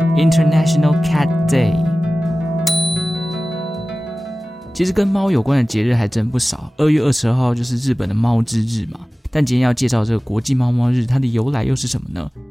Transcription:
0.00 1.10 E3 medium
0.00 0.36 F#3 medium
0.00 0.18 A3 medium
0.19 0.56 A3 medium
0.37 0.91 F#3 medium
0.56 1.47 A3 medium
0.93 1.29 F#3 medium
1.11 2.39 E3 medium
1.30 1.84 F#3 medium
1.48 2.03 A3 medium
1.85 2.21 F#3 medium
2.03 3.33 A3 medium
2.22 2.57 F#3 medium
2.40 2.64 E3 medium
2.58 2.95 F#3 medium
2.96 4.05 F#3 medium
3.15 3.51 B3 medium
3.33 3.88 A3 medium
3.51 4.43 B3 medium
3.89 4.25 A3 medium
4.06 5.34 F#3 medium
4.25 4.80 A3 medium
4.44 4.99 B3 medium
4.81 5.17 A3 medium
5.00 6.10 B3 medium
5.18 6.28 A3 medium
5.36 5.54 F#3 medium
5.55 5.90 F#3 medium
5.92 7.01 F#3 medium
6.10 6.47 B3 medium
6.29 6.84 A3 medium
6.47 7.40 B3 medium
6.84 7.21 A3 medium
7.02 8.57 F#3 medium
7.21 7.76 A3 medium
7.40 8.32 B3 medium
7.77 11.10 A3 medium
7.96 10.16 A4 medium
8.14 10.58 F#4 medium
8.33 11.43 B3 medium

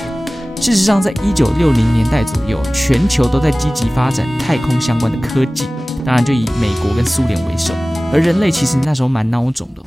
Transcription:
0.00 0.51 E3 medium
0.00 0.51 B3 medium
0.00 0.15 C#4 medium
0.00 0.51 C#4 medium
0.00 0.84 E4 medium
0.27 0.61 B3 medium
0.27 snare medium
0.27 closed hi-hat medium
0.56 1.11 E3 medium
0.56 1.11 B3 medium
0.56 1.11 C#4 loud
0.56 1.12 C#5 medium
0.56 closed hi-hat medium
0.87 1.04 G#4 medium
0.87 closed hi-hat medium
1.14 2.22 B1 medium
1.14 1.83 D#3 medium
1.14 1.83 A#3 medium
1.14 1.83 C#4 medium
1.14 2.37 D#4 loud
1.14 kick loud
1.14 closed hi-hat medium
1.18 1.49 B3 medium
1.45 closed hi-hat medium
1.75 1.92 C#4 medium
1.75 snare loud
1.75 closed hi-hat medium
1.88 2.43 D#3 medium
1.88 2.43 A#3 medium
1.88 2.43 D#4 loud
2.05 2.38 D#4 medium
2.05 closed hi-hat medium
2.35 3.67 B1 loud
2.35 2.96 C#4 medium
2.35 kick loud
2.35 closed hi-hat medium
2.48 3.16 D#3 medium
2.48 3.16 A#3 medium
2.48 3.16 C#4 medium
2.64 2.81 C#4 medium
2.64 closed hi-hat medium
2.94 3.85 B3 medium
2.94 3.26 B3 medium
2.94 snare loud
2.94 closed hi-hat medium
3.21 3.76 D#3 medium
3.21 3.76 C#4 medium
3.21 3.76 A#4 medium
3.21 closed hi-hat medium
3.52 3.70 G#4 medium
3.52 closed hi-hat medium
3.81 4.88 B2 medium
3.81 4.49 D#3 medium
3.81 4.49 A#3 medium
3.81 4.14 B3 medium
3.81 4.49 C#4 medium
3.81 5.89 D#4 medium
3.81 kick loud
3.81 closed hi-hat medium
4.11 closed hi-hat medium
4.40 4.58 C#4 medium
4.40 snare loud
4.40 closed hi-hat medium
4.56 5.10 D#3 medium
4.56 5.10 A#3 medium
4.56 5.10 D#4 medium
4.70 5.02 D#4 medium
4.70 closed hi-hat medium
5.00 5.27 B2 loud
5.00 closed hi-hat medium
5.14 5.82 D#3 medium
5.14 5.81 A#3 medium
5.14 5.82 C#4 medium
5.29 5.46 C#4 medium
5.29 closed hi-hat medium
5.59 5.91 B3 medium
5.59 closed hi-hat medium
5.88 6.42 D#3 medium
5.88 6.42 A#3 medium
5.88 6.42 C#4 loud
5.88 closed hi-hat medium
6.18 6.34 G#4 medium
6.18 closed hi-hat medium
6.47 6.74 E2 loud
6.47 6.79 E4 medium
6.47 7.10 F#4 medium
6.47 kick medium
6.47 closed hi-hat medium
6.47 crash medium
6.76 8.85 E2 medium
6.76 closed hi-hat medium
6.92 7.59 F#3 medium
6.92 7.59 G#3 soft
6.92 7.59 E4 medium
7.07 7.38 E4 medium
7.07 7.67 E4 medium
7.07 snare loud
7.07 closed hi-hat medium
7.36 closed hi-hat medium
7.65 8.19 F#3 medium
7.65 8.19 G#3 medium
7.65 8.19 B3 medium
7.65 8.29 E4 medium
7.65 7.82 F#4 medium
7.65 snare soft
7.65 closed hi-hat medium
7.95 8.11 G#4 medium
7.95 closed hi-hat soft
8.24 8.85 F#3 medium
8.24 8.85 G#3 medium
8.24 8.56 C#4 medium
8.24 8.41 D#4 medium
8.24 8.85 F#4 medium
8.24 snare medium
8.24 closed hi-hat medium
8.54 8.85 B3 medium
8.54 8.85 E4 medium
8.54 closed hi-hat medium

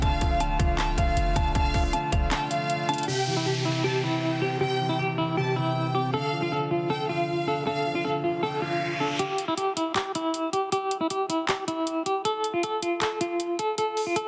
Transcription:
0.02 0.20 D1 loud
0.02 0.39 D3 medium
0.02 3.05 D3 medium
0.02 3.05 A3 medium
0.02 3.05 F4 loud
0.02 0.38 F5 loud
0.02 0.29 A5 loud
0.02 kick loud
0.02 closed hi-hat medium
0.21 0.58 D1 loud
0.21 0.58 F3 medium
0.21 kick loud
0.21 closed hi-hat medium
0.31 0.39 F5 medium
0.40 0.77 D3 medium
0.40 0.57 A5 medium
0.40 closed hi-hat medium
0.59 0.96 D1 loud
0.59 0.97 F3 medium
0.59 0.76 F5 medium
0.59 kick loud
0.59 closed hi-hat loud
0.78 1.54 D3 medium
0.78 0.97 G5 medium
0.78 0.95 A5 medium
0.78 clap loud
0.78 closed hi-hat medium
0.97 1.16 D1 loud
0.97 1.73 F3 medium
0.97 1.51 F5 medium
0.97 1.34 F5 medium
0.97 kick medium
0.97 closed hi-hat medium
1.17 1.35 F1 loud
1.17 closed hi-hat medium
1.36 1.54 D1 loud
1.36 2.31 D4 medium
1.36 1.53 A5 medium
1.36 kick medium
1.36 closed hi-hat medium
1.55 1.73 D1 loud
1.55 1.92 D3 medium
1.55 1.91 F5 loud
1.55 1.82 A5 loud
1.55 kick loud
1.55 closed hi-hat medium
1.74 1.93 D1 loud
1.74 2.11 F3 medium
1.74 kick loud
1.74 open hi-hat medium
1.84 1.92 F5 medium
1.93 2.30 D3 medium
1.93 2.10 A5 medium
1.93 closed hi-hat medium
2.12 2.31 D1 loud
2.12 2.49 F3 medium
2.12 2.29 F5 medium
2.12 kick loud
2.12 closed hi-hat medium
2.31 3.08 D3 medium
2.31 2.50 G5 medium
2.31 2.48 A5 loud
2.31 clap loud
2.31 closed hi-hat medium
2.51 3.08 F3 medium
2.51 3.04 F5 medium
2.51 2.86 F5 medium
2.51 closed hi-hat medium
2.70 closed hi-hat medium
2.89 3.08 D4 medium
2.89 3.06 A5 medium
2.89 closed hi-hat soft
2.94 closed hi-hat medium
2.98 closed hi-hat medium
3.03 closed hi-hat medium
3.08 3.45 C3 medium
3.08 3.35 G4 medium
3.08 3.44 G5 loud
3.08 downlifter medium
3.27 3.64 E3 medium
3.37 3.45 E4 medium
3.46 3.83 C3 medium
3.46 3.63 G4 medium
3.65 4.02 E3 medium
3.65 3.82 E4 medium
3.84 4.59 C3 medium
3.84 4.01 G4 medium
3.84 4.03 A5 medium
4.03 4.79 E3 medium
4.03 4.40 E4 medium
4.03 4.57 G5 medium
4.42 5.37 C4 medium
4.42 4.58 G4 medium
4.60 4.98 C3 medium
4.60 4.88 G4 medium
4.60 4.97 G5 loud
4.80 5.17 E3 medium
4.89 4.98 E4 medium
4.99 5.36 C3 medium
4.99 5.16 G4 medium
5.18 5.55 E3 medium
5.18 5.35 E4 medium
5.37 6.14 C3 medium
5.37 5.54 G4 medium
5.37 5.55 A5 medium
5.56 6.14 E3 medium
5.56 5.92 E4 medium
5.56 6.10 G5 medium
5.95 6.14 C4 medium
5.95 6.11 G4 medium
6.13 6.50 D3 medium
6.13 6.41 A4 loud
6.13 6.50 F5 loud
6.33 6.70 F3 medium
6.42 6.51 F4 medium
6.52 6.88 D3 medium
6.52 6.69 A4 medium
6.71 7.08 F3 medium
6.71 6.88 F4 medium
6.90 7.65 D3 medium
6.90 7.07 A4 medium
6.90 7.08 G5 medium
7.09 7.84 F3 medium
7.09 7.45 F4 medium
7.09 7.63 F5 medium
7.47 8.43 D4 medium
7.47 7.64 A4 medium
7.66 8.03 D3 medium
7.66 7.94 A4 medium
7.66 8.02 F5 loud
7.66 riser medium
7.86 8.23 F3 medium
7.95 8.03 F4 medium
8.05 8.41 D3 medium
8.05 8.21 A4 medium
8.24 8.61 F3 medium
8.24 8.41 F4 medium
8.43 9.19 D3 medium
8.43 8.60 A4 loud
8.43 8.61 G5 medium
8.62 9.20 F3 medium
8.62 8.98 F4 medium
8.62 9.16 F5 medium
9.00 9.19 D4 medium
9.00 9.17 A4 medium
9.19 9.46 G4 loud
9.19 closed hi-hat medium
9.38 closed hi-hat medium
9.48 9.56 E4 medium
9.57 9.74 G4 medium
9.57 closed hi-hat medium
9.77 9.93 E4 medium
9.77 closed hi-hat medium
9.96 10.12 G4 medium
9.96 clap loud
9.96 closed hi-hat medium
10.15 10.51 E4 medium
10.15 closed hi-hat medium
10.34 closed hi-hat medium
10.53 10.70 G4 medium
10.53 closed hi-hat medium
10.72 10.99 G4 loud
10.72 closed hi-hat medium
10.91 closed hi-hat medium
11.01 11.09 E4 medium
11.10 11.27 G4 medium
11.10 closed hi-hat medium
11.30 11.46 E4 medium
11.30 closed hi-hat medium
11.49 11.65 G4 medium
11.49 clap loud
11.49 closed hi-hat medium
11.68 12.04 E4 medium
11.68 closed hi-hat medium
11.87 closed hi-hat medium
12.06 12.23 G4 medium
12.06 closed hi-hat medium
12.25 12.52 A4 loud
12.25 closed hi-hat medium
12.44 closed hi-hat medium
12.54 12.62 F4 medium
12.63 12.80 A4 medium
12.63 closed hi-hat medium
12.82 12.99 F4 medium
12.82 closed hi-hat medium
13.01 13.18 A4 medium
13.01 clap loud
13.01 closed hi-hat medium
13.21 13.57 F4 medium
13.21 closed hi-hat medium
13.40 closed hi-hat medium
13.59 13.76 A4 medium
13.59 closed hi-hat medium
13.78 14.05 A4 medium
13.78 closed hi-hat medium
13.97 open hi-hat medium
14.07 14.15 F4 medium
14.16 14.28 A4 medium
14.16 closed hi-hat medium

